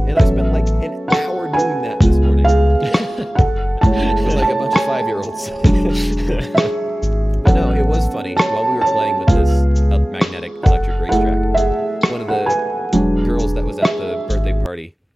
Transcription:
Already playing: G#1 F#3 G#3 D4 B4 F#5
0.17 A1 F#3 B3 C#4 A4 E5, kick, closed hi-hat
0.67 shaker
1.08 A4 F#5, tambourine
1.12 cross-stick, closed hi-hat
1.53 B4 G#5
1.59 shaker
2.01 C#2 G#3 B3 F4, kick, closed hi-hat
2.44 G#4 F5
2.49 shaker
2.93 cross-stick, closed hi-hat, tambourine
3.35 F#1 A4 F#5, kick, shaker
3.81 F#1 G#3 A3 E4 C#5 A5, kick, closed hi-hat
4.30 shaker
4.42 C#5 A5
4.73 C#5 G#5, cross-stick, tambourine
4.78 closed hi-hat
5.23 shaker
5.64 E1 F#3 G#3 D4, kick, closed hi-hat
6.12 shaker
6.54 G#4 E5, cross-stick, tambourine
6.58 closed hi-hat
7.02 G#1, shaker
7.45 A1 F#3 B3 C#4 A4 F#5, kick, closed hi-hat
7.94 shaker
8.37 C#5 A5, cross-stick, tambourine
8.42 closed hi-hat
8.82 C#5 A5
8.87 shaker
9.28 C#2 G#3 B3 F4 G#4 F5, kick, closed hi-hat
9.76 shaker
10.21 cross-stick, closed hi-hat, tambourine
10.64 F#1 A4 F#5, kick, shaker
11.09 F#1 A3 E4 G#4 A4 F#5, closed hi-hat
11.55 G#4 E5, closed hi-hat, shaker
12.01 cross-stick, tambourine
12.05 closed hi-hat
12.28 A4 F#5
12.46 B4 G#5, shaker
12.92 E1 F#3 G#3 D4, closed hi-hat
13.39 shaker
13.82 G#4 E5, cross-stick, closed hi-hat, tambourine
14.29 G#1, closed hi-hat, shaker

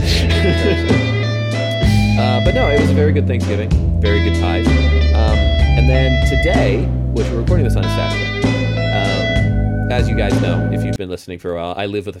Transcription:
Already playing: E2 G#3 B3 D4 E4
0.30 E4
0.57 closed hi-hat
0.88 A2 G4, snare, closed hi-hat
1.23 D5
1.51 E5, snare, closed hi-hat
1.83 G#2, kick, closed hi-hat
1.87 G5
2.18 E5
2.45 kick, closed hi-hat
2.77 F#2, snare, closed hi-hat
3.40 snare, closed hi-hat
3.71 E2 G#3 B3 D4 E4, kick, closed hi-hat
4.05 E4
4.34 closed hi-hat
4.65 D2 G4, snare, closed hi-hat
5.01 D5
5.28 kick, snare, closed hi-hat
5.33 E5
5.59 C#2 G5, kick, closed hi-hat
5.95 E5
6.22 kick, closed hi-hat
6.54 B1, snare, closed hi-hat
7.17 snare, closed hi-hat
7.47 G#1 G#3 B3 D4 F#5, kick, closed hi-hat
7.83 E4
8.10 G4, closed hi-hat
8.42 A1, snare, closed hi-hat
8.46 B4
8.77 E5
9.04 E5, snare, closed hi-hat
9.36 G#1, kick, closed hi-hat
9.99 kick, closed hi-hat
10.30 A1, snare, closed hi-hat

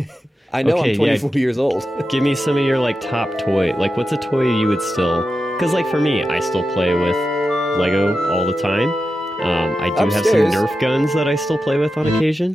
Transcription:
1.72 A2 C5 E5 A5
2.06 C6
2.38 A4 B5
2.71 A5
3.02 G#2 B4 D5 F5
3.34 E5
3.66 B4 E5 G#5
4.31 A2 E5 C6
4.63 E6
4.95 B2 D5 D6
5.25 C6
5.59 C3 A4 A5
5.90 G5
6.23 A4 E5 A5
6.86 D3 A4 F5 B5
7.49 D6
7.81 F6
8.06 F6
8.13 E3 G#4 E5 E6
8.76 B5
9.38 F3 A4 C5 A5
9.72 C6
10.03 E3 G#4 D5 B5
10.38 G#5
10.70 A3 A4 C5 A5
11.37 D5
11.71 C5
12.03 A1 A3 E4 C5 E5

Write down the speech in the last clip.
I know Okay, I'm yeah. 24 years old. give me some of your like top toy. Like what's a toy you would still cuz like for me, I still play with Lego all the time. Um, I do Upstairs- have some Nerf guns that I still play with on occasion.